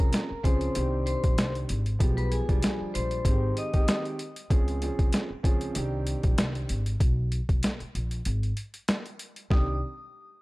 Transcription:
Already playing: grand piano F3 C4 C#4 G#4, vibraphone A#4 A#5
0.00 upright bass C2
0.13 snare, closed hi-hat
0.31 muted upright bass stroke
0.43 upright bass C#2, grand piano F3 C4 C#4 G#4, vibraphone C5 C6, kick, closed hi-hat
0.61 closed hi-hat
0.75 upright bass C2, grand piano D#3 C4 D4 G4, closed hi-hat
1.06 vibraphone C5 C6, closed hi-hat
1.24 upright bass A#1, kick, closed hi-hat
1.38 upright bass C2, snare, closed hi-hat
1.55 closed hi-hat
1.69 upright bass G#1, closed hi-hat
1.86 closed hi-hat
1.99 upright bass B1, grand piano F3 G#3 B3 G4, kick, closed hi-hat
2.17 vibraphone B4 B5, closed hi-hat
2.32 vibraphone G#4 G#5, closed hi-hat
2.48 upright bass B1, grand piano F3 G3 G#3 D4, kick, closed hi-hat
2.62 snare, closed hi-hat
2.81 muted upright bass stroke
2.94 upright bass A#1, vibraphone C5 C6, closed hi-hat
3.11 closed hi-hat
3.25 upright bass G#1, grand piano D#3 G#3 C4 G4, kick, closed hi-hat
3.57 vibraphone D#5 D#6, closed hi-hat
3.73 grand piano D#3 G#3 C4 G4, kick, closed hi-hat
3.88 snare, closed hi-hat
4.05 closed hi-hat
4.19 closed hi-hat
4.36 closed hi-hat
4.50 upright bass C#2, grand piano F3 C4 C#4 G#4, kick, closed hi-hat
4.68 closed hi-hat
4.82 grand piano F3 C4 C#4 G#4, closed hi-hat
4.99 upright bass C2, kick, closed hi-hat
5.13 snare, closed hi-hat
5.30 muted upright bass stroke
5.43 upright bass C#2, grand piano F3 C4 C#4 G#4, kick, closed hi-hat
5.61 closed hi-hat
5.75 upright bass C2, grand piano D#3 C4 D4 G4, closed hi-hat
6.07 closed hi-hat
6.23 upright bass A#1, kick, closed hi-hat
6.38 upright bass C2, snare, closed hi-hat
6.55 closed hi-hat
6.69 upright bass G#1, closed hi-hat
6.86 closed hi-hat
7.00 upright bass B1, kick, closed hi-hat
7.32 closed hi-hat
7.49 upright bass B1, kick, closed hi-hat
7.63 snare, closed hi-hat
7.80 muted upright bass stroke, closed hi-hat
7.95 upright bass A#1, closed hi-hat
8.11 closed hi-hat
8.25 upright bass G#1, closed hi-hat
8.43 closed hi-hat
8.57 closed hi-hat
8.74 closed hi-hat
8.88 snare, closed hi-hat
9.06 closed hi-hat
9.19 closed hi-hat
9.36 closed hi-hat
9.50 upright bass C2, grand piano D#3 C4 D4 G4, vibraphone D#6, kick, snare

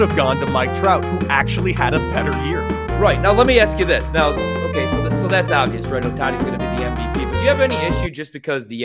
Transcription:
Already playing: upright bass F2, grand piano G#3 G#4 A#4, trumpet G#4
0.10 high bongo, high conga, low conga, high timbale, claves
0.28 grand piano G#3 G#4 A#4, trumpet A#4, high bongo, high conga, low conga
0.46 upright bass F2, high bongo, low bongo, high conga, high timbale
0.65 grand piano F3 F4 F5, trumpet G4, high bongo
0.83 grand piano F3 F4 F5, high bongo, high conga, high timbale, claves
1.03 trumpet G#4, high bongo, high conga, high timbale
1.21 grand piano G#3 G#4 C5, high bongo, high conga, high timbale, claves
1.39 upright bass A#1, grand piano G#3 G#4 A#4, high conga
1.58 high bongo, high conga, high timbale
1.77 grand piano F3 F4 F5, high bongo, high conga, high timbale, claves
1.95 upright bass D#2, trumpet A#4, high bongo, low bongo, high conga, low timbale
2.14 grand piano D#3 D#4 D#5, trumpet G4, high bongo, high conga, high timbale
2.32 high bongo, high conga, high timbale, claves
2.52 grand piano G3 A#3 G4, trumpet A4, high bongo, high conga
2.70 high bongo, high conga, high timbale
2.88 upright bass A#1, grand piano G3 G4 A#4, trumpet F4, high timbale
3.07 high bongo, high conga, low conga, high timbale, claves
3.26 grand piano G3 G4 A#4, trumpet G4, high bongo, high conga
3.44 upright bass C2, high bongo, low bongo, high conga, high timbale
3.62 grand piano D#3 D#4 D#5, high bongo
3.81 grand piano D#3 D#4 D#5, high bongo, high conga, high timbale, claves
4.00 high bongo, high conga, high timbale
4.18 grand piano G3 G4 A#4, trumpet D#5, high bongo, high conga, high timbale, claves
4.36 upright bass F2, grand piano A3 A4 C5, trumpet C5, high conga, high timbale
4.56 high bongo, high conga
4.73 grand piano D#3 D#4 D5, trumpet D5, high bongo, high conga, claves
4.92 upright bass A#1, high bongo, low bongo, high conga, low timbale
5.10 grand piano D3 D4 D5, trumpet A#4, high bongo, high conga, low timbale
5.30 high bongo, high conga, high timbale, claves
5.48 grand piano F3 F4 A4, trumpet D5, high bongo, high conga
5.66 high bongo, high conga, high timbale
5.84 upright bass G1, grand piano F3 F4 G4, high timbale
6.02 high bongo, high conga, low conga, high timbale, claves
6.22 grand piano F3 F4 G4, trumpet B3, high bongo, high conga
6.40 upright bass C2, trumpet D4, high bongo, low bongo, high conga, high timbale, low timbale
6.59 grand piano D#3 D#4 D#5, trumpet F4, high bongo, high conga
6.77 grand piano D#3 D#4 D#5, trumpet F#4, high bongo, high timbale, claves
6.96 trumpet F4, high bongo, high conga, high timbale
7.14 grand piano F#3 F#4 A#4, trumpet G#4, high bongo, high conga, high timbale, claves
7.33 upright bass F2, grand piano A3 A4 C5, trumpet A#4, high conga
7.52 trumpet A4, high bongo, high conga, high timbale
7.70 grand piano D#3 D#4 D#5, trumpet A#4, high bongo, high conga, high timbale, claves
7.89 upright bass A#1, trumpet C5, high bongo, low bongo, high conga, low timbale

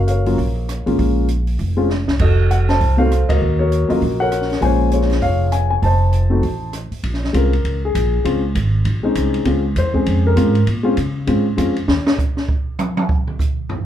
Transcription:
Already playing: upright bass F#1, grand piano F#4
0.07 grand piano A#4 C#5 F5, closed hi-hat
0.26 grand piano F#3 A#3 C#4 F4, open hi-hat
0.38 upright bass A#1, kick, open hi-hat
0.69 cross-stick, closed hi-hat
0.86 upright bass A1, grand piano G#3 A#3 C#4 F4, open hi-hat
0.99 upright bass A#1, kick, open hi-hat
1.29 closed hi-hat
1.47 open hi-hat
1.59 upright bass F1, kick, open hi-hat
1.77 grand piano G#3 C4 C#4 F4
1.90 snare
2.08 upright bass C2, snare
2.19 upright bass F1, grand piano F#4 A4 D#5, kick, crash
2.51 grand piano F#5, closed hi-hat
2.69 grand piano C5 D#5 A5, snare, open hi-hat
2.81 upright bass C2, kick, open hi-hat
2.97 grand piano A3 C4 D#4 F#4 A4 C5 F5
3.11 cross-stick, closed hi-hat
3.29 upright bass C#2, grand piano F#4 A#4 D#5, kick, ride
3.40 upright bass D#2
3.59 grand piano F#4 A#4 C#5
3.72 closed hi-hat
3.88 grand piano F#3 A#3 C#4 F4 F#4 A#4 D#5, muted upright bass stroke, open hi-hat
4.01 upright bass A#1, kick, open hi-hat
4.20 grand piano A#4 C#5 F#5
4.32 cross-stick, closed hi-hat
4.42 snare
4.50 snare, open hi-hat
4.61 upright bass A#1, grand piano G#3 A#3 C#4 F4 C5 C#5 G#5, kick, open hi-hat
4.92 grand piano F4 G#4 C#5, closed hi-hat
5.01 snare
5.10 snare, open hi-hat
5.21 upright bass F1, grand piano G#4 C#5 F5, kick, open hi-hat
5.52 grand piano G#5, cross-stick, closed hi-hat
5.70 grand piano G#5
5.82 upright bass F1, grand piano C5 D#5 A5, kick, open hi-hat
6.13 closed hi-hat
6.30 grand piano A3 C4 D#4 F#4
6.43 upright bass A1, kick, open hi-hat
6.73 cross-stick, closed hi-hat
6.91 muted upright bass stroke, open hi-hat
7.03 upright bass A#1, kick, ride
7.14 snare
7.24 snare
7.33 upright bass C2, grand piano G#3 C4 C#4 F4, kick, hi-hat pedal, ride
7.37 grand piano A#4
7.53 ride
7.64 upright bass C#2, kick, ride
7.85 grand piano G#4
7.95 upright bass A#1, kick, hi-hat pedal, ride
8.24 upright bass C#2, grand piano G#3 C4 C#4 F4, kick, ride
8.55 upright bass G#1, kick, hi-hat pedal, ride
8.85 upright bass A#1, kick, ride
9.03 grand piano G#3 C4 C#4 D#4
9.15 upright bass C2, kick, hi-hat pedal, ride
9.34 ride
9.45 upright bass C#2, grand piano G#3 C4 C#4 F4, kick, ride
9.76 upright bass E2, grand piano C5, kick, hi-hat pedal, ride
9.94 grand piano G#3 C4 C#4 G#4, kick
10.06 upright bass F2, kick, ride
10.27 grand piano A#4
10.36 upright bass G#2, grand piano G#3 C4 C#4 F4, kick, hi-hat pedal, ride
10.55 ride
10.67 upright bass A#2, kick, ride
10.83 grand piano G#3 C4 C#4 F4
10.97 upright bass C#3, kick, hi-hat pedal, ride
11.27 upright bass G#2, grand piano G#3 C4 C#4 F4, kick, ride
11.57 upright bass F2, grand piano G#3 C4 C#4 F4, kick, hi-hat pedal, ride
11.76 ride
11.88 upright bass D#2, snare
12.07 snare
12.19 kick, hi-hat pedal
12.37 snare
12.49 kick
12.79 hi-hat pedal, high tom
12.97 high tom
13.09 kick
13.27 mid tom
13.39 kick, hi-hat pedal
13.69 floor tom

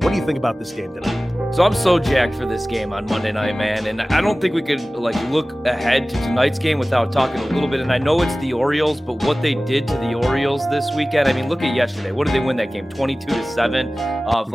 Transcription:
0.01 upright bass C2, clean electric guitar C3 A#3 D#4 G4, upright piano D#3 A#3 D4 C5, tonewheel organ A#3 G4 C5, kick, closed hi-hat
0.70 closed hi-hat
1.02 upright bass A#1, clean electric guitar A#3 D#4 G4, closed hi-hat
1.06 snare
1.35 upright piano G4 B4
1.39 upright piano C5
1.70 clean electric guitar A#3 D#4 G4, upright piano F4 A#4, kick, closed hi-hat
2.05 upright bass F1, clean electric guitar C3 A#3 D#4 G4, upright piano D#4 G4, kick, closed hi-hat
2.41 upright piano G4
2.74 closed hi-hat
3.07 upright bass G1, clean electric guitar A#3 D#4 G4, snare, closed hi-hat
3.41 clean electric guitar C3 A#3 D#4 G4
3.76 snare, closed hi-hat
4.09 upright bass C2, clean electric guitar C3 A#3 D#4 G4, upright piano D#3 A#3 D4, tonewheel organ A#3 C4 G4, kick, closed hi-hat
4.78 closed hi-hat
5.11 upright bass D#2, clean electric guitar A#3 D#4 G4, snare, closed hi-hat
5.80 clean electric guitar A#3 D#4 G4, closed hi-hat
6.14 upright bass G2, clean electric guitar C3 A#3 D#4 G4, kick, closed hi-hat
6.82 closed hi-hat
7.16 upright bass D#2, clean electric guitar A#3 D#4 G4, snare
7.36 snare
7.50 clean electric guitar C3 A#3 D#4 G4, high tom
7.67 mid tom
7.84 mid tom
8.02 floor tom
8.18 upright bass F2, clean electric guitar F3 C4 D#4 G#4, upright piano D#4 G4, tonewheel organ D#4 F4 C5, kick, closed hi-hat
8.86 closed hi-hat
9.20 upright bass A#2, clean electric guitar C4 D#4 G#4, snare, closed hi-hat
9.51 upright piano G#3 D#4 B4
9.55 upright piano G#4 C5
9.88 clean electric guitar C4 D#4 G#4, upright piano F4 A#4, kick, closed hi-hat
10.22 upright bass G#2, clean electric guitar F3 C4 D#4 G#4, upright piano C4 F4, kick, closed hi-hat
10.59 upright piano F4
10.91 closed hi-hat
11.25 upright bass G2, clean electric guitar C4 D#4 G#4, snare, closed hi-hat
11.59 clean electric guitar F3 C4 D#4 G#4
11.93 snare, closed hi-hat
12.26 upright bass F2, clean electric guitar F3 C4 D#4 G#4, upright piano G3 G#3 D#4, tonewheel organ D#4 F4 C5 G#5, kick, closed hi-hat
12.95 closed hi-hat
13.29 upright bass D#2, clean electric guitar C4 D#4 G#4, upright piano A#4, snare, closed hi-hat
13.62 upright piano G3 G#3 D#4 C5
13.97 clean electric guitar C4 D#4 G#4, upright piano F5, closed hi-hat
14.31 clean electric guitar F3

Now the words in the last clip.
What do you think about this game tonight? So I'm so jacked for this game on Monday night, man. And I don't think we could like look ahead to tonight's game without talking a little bit. And I know it's the Orioles, but what they did to the Orioles this weekend. I mean, look at yesterday. What did they win that game? 22 to 7. Uh, mm-hmm.